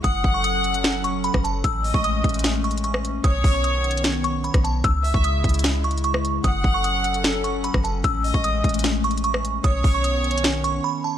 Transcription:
<<
  \new Staff \with { instrumentName = "Synth bell" } { \time 4/4 \key a \lydian \tempo 4 = 150 dis'''8. cis'''16 dis'''4 r8 cis'''8 b''8 a''8 | e'''8. cis'''16 dis'''4 r8 cis'''8 cis'''4 | dis'''8. cis'''16 dis'''4 r8 cis'''8 b''8 a''8 | e'''8. cis'''16 dis'''4 r8 cis'''8 cis'''4 |
dis'''8. cis'''16 dis'''4 r8 cis'''8 b''8 a''8 | e'''8. cis'''16 dis'''4 r8 cis'''8 cis'''4 | dis'''8. cis'''16 dis'''4 r8 cis'''8 b''8 a''8 | }
  \new Staff \with { instrumentName = "Violin section" } { \time 4/4 \key a \lydian fis''2. r4 | r8 dis''4. r2 | cis''2. r4 | r8 e''4. r2 |
fis''2. r4 | r8 dis''4. r2 | cis''2. r4 | }
  \new Staff \with { instrumentName = "Analog synth pad" } { \time 4/4 \key a \lydian <fis cis' a'>1 | <gis a>1 | <dis b>1 | <cis gis e'>1 |
<fis cis' a'>1 | <gis a>1 | <dis b cis'>1 | }
  \new Staff \with { instrumentName = "808-style bass" } { \clef bass \time 4/4 \key a \lydian fis,,8 fis,,2~ fis,,8. fis,,8. | a,,8. a,,8. a,,2~ a,,8 | b,,8 b,,2~ b,,8. b,,8. | cis,8. cis,8. cis,2~ cis,8 |
fis,,8 fis,,2~ fis,,8. fis,,8. | a,,8. a,,8. a,,2~ a,,8 | b,,8 b,,2~ b,,8 r4 | }
  \new DrumStaff \with { instrumentName = "Drums" } \drummode { \time 4/4 <hh bd>8 bd8 hh8 hh16 hh16 <hh sn>8 hh8 hh16 <bd ss>16 hh8 | <hh bd>8 hho16 bd16 hh8 <hh bd>32 hh32 hh32 hh32 \tuplet 3/2 { <hh sn>16 r16 r16 hh16 hh16 hh16 } hh16 ss16 hh8 | <hh bd>8 <hho bd>8 \tuplet 3/2 { hh16 r16 r16 hh16 hh16 hh16 } <hh sn>8 hh8 hh16 <hh bd ss>16 hh8 | <hh bd>8 hho16 bd16 hh8 <hh bd>32 hh32 hh32 hh32 \tuplet 3/2 { <hh sn>16 r16 r16 hh16 hh16 hh16 } hh16 ss16 hh8 |
<hh bd>8 bd8 hh8 hh16 hh16 <hh sn>8 hh8 hh16 <bd ss>16 hh8 | <hh bd>8 hho16 bd16 hh8 <hh bd>32 hh32 hh32 hh32 \tuplet 3/2 { <hh sn>16 r16 r16 hh16 hh16 hh16 } hh16 ss16 hh8 | <hh bd>8 <hho bd>8 \tuplet 3/2 { hh16 r16 r16 hh16 hh16 hh16 } <hh sn>8 hh8 r4 | }
>>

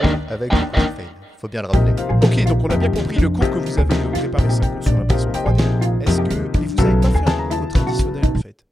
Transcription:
<<
  \new Staff \with { instrumentName = "Lead electric guitar" } { \time 7/8 \key ees \major \tempo 4 = 124 <d'' ees'' g''>8 r8 <d'' ees'' g''>8 <d'' ees'' g''>8 r4. | \key bes \mixolydian r2. r8 | r2. r8 | r2. r8 |
r2. r8 | }
  \new Staff \with { instrumentName = "Clean electric guitar" } { \time 7/8 \key ees \major <bes d' ees'>8 r8 <bes d' ees'>8 <bes d' ees'>8 r4. | \key bes \mixolydian g'8 r16 aes'8 r16 f'8 r16 g'8 r16 d'8 | g'8 r16 aes'8 r16 f'8 r16 g'8 r16 d'8 | g'8 r16 aes'8 r16 f'8 r16 g'8 r16 d'8 |
fis'8 r16 gis'8 r16 e'8 r16 fis'8 r16 ees'8 | }
  \new Staff \with { instrumentName = "Grand piano" } { \time 7/8 \key ees \major <bes d' ees'>8 r8 <bes d' ees'>8 <bes d' ees'>8 r4. | \key bes \mixolydian <bes' c'' ees''>8 <f' bes' c'' f''>4 r2 | r2 r8 g''8 d''8 | <f' bes' c'' f''>8 <g' c'' ees'' g''>4 r2 |
r8. gis''16 a''16 bes''16 a''2 | }
  \new Staff \with { instrumentName = "Grand piano" } { \time 7/8 \key ees \major r2. r8 | \key bes \mixolydian <c f bes ees' g'>8. r16 <c f bes ees' g'>8. r16 <c f bes ees' g'>4 r8 | <c f bes ees' g'>8. r16 <c f bes ees' g'>8. r16 <c f bes ees' g'>4 r8 | <c f bes ees' g'>8. r16 <c f bes ees' aes'>8. r16 <c f bes ees' g'>4 r8 |
<cis fis b e' a'>8. r16 <cis fis b e' gis'>8. r16 <cis fis b e' b'>4 r8 | }
  \new Staff \with { instrumentName = "Trombone" } { \clef bass \time 7/8 \key ees \major ees8 r8 ees8 ees8 r4. | \key bes \mixolydian r2. r8 | r2. r8 | r2. r8 |
r2. r8 | }
  \new Staff \with { instrumentName = "Upright bass" } { \clef bass \time 7/8 \key ees \major ees,16 r8. ees,16 r16 ees,16 r4. r16 | \key bes \mixolydian bes,,8 r16 bes,,4~ bes,,16 f,8 ees,16 r16 f,8 | r8. d,4~ d,16 bes,8 r8 bes,16 bes,,16~ | bes,,8 r16 bes,,4~ bes,,16 f,8 ees,16 r16 f,16 r16 |
b,,8. ees,4~ ees,16 b,8 r8 b,16 b,,16 | }
  \new DrumStaff \with { instrumentName = "Drums" } \drummode { \time 7/8 <bd sn>4 <bd sn>8 <bd sn>8 r4. | <hh bd>8 hh8 <hh sn>8 hh8 hh8 <hh sn>8 <hh bd>8 | <hh bd>8 hh8 <hh sn>8 <hh sn>8 <hh bd>8 <hh bd>8 <hh bd>8 | <hh bd>8 hh8 <hh sn>8 hh8 <hh sn>8 hh8 <hh bd>8 |
<hh bd>8 <hh sn>8 <hh sn>8 hh8 <hh bd sn>8 <hh bd>8 <hh bd>8 | }
>>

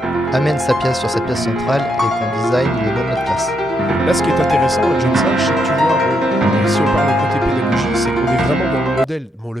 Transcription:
\new Staff \with { instrumentName = "Grand piano" } { \time 6/8 \key f \minor \tempo 4. = 93 << { r4. c'''8 r4 | r4. des'''8 r4 | r4. bes''8 r4 | r4. aes''8 r4 |
r4. bes''8 r4 | r4. aes''8 r4 | r4 r16 f''16 r4 r16 e''16 | } \\ { <f,, f,>16 f'16 aes'16 c''16 f''16 aes''8 f''16 c''16 aes'16 f'16 c16 | bes,,16 f'16 aes'16 des''16 f''16 aes''8 f''16 des''16 aes'16 f'16 f,16 | c,16 e'16 g'16 bes'16 e''16 g''8 e''16 bes'16 g'16 e'16 g,16 | <f,, f,>16 c'16 f'16 aes'16 c''16 f''8 c''16 aes'16 f'16 c'16 c16 |
<g,, g,>16 c'16 e'16 bes'16 c''16 e''8 c''16 bes'16 e'16 c'16 g16 | <aes,, aes,>16 c'16 f'16 aes'16 c''16 f''8 c''16 aes'16 f'16 c'16 aes16 | des,16 bes16 f'16 bes'16 f'8 c,16 c'16 e'16 g'16 c''8 | } >> }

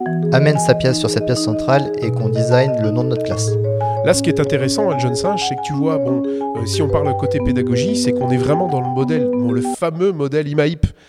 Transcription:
\new Staff \with { instrumentName = "Marimba" } { \time 5/4 \key a \mixolydian \tempo 4 = 93 << { r8. gis''8 r2 r8 a''8 r8. | r8. gis''8 r2. r8. | r8. g''8 r2. r8. | } \\ { e16 gis'16 dis''8 dis''16 dis'16 gis'16 dis''16 dis'16 dis''16 gis''16 gis'16 b,16 a'16 dis''8 dis''16 dis'16 a'16 dis''16 | a,16 gis'16 cis''8 cis''16 cis'16 gis'16 cis''16 cis'16 cis''16 gis''16 gis'16 gis''16 fis''16 gis''16 cis'16 cis''16 cis'16 gis'16 gis''16 | g,16 g'16 b'8 b'16 b16 g'16 b'16 b16 b'16 g''16 g'16 g''16 fis''16 g''16 b16 b'16 b16 g'16 g''16 | } >> }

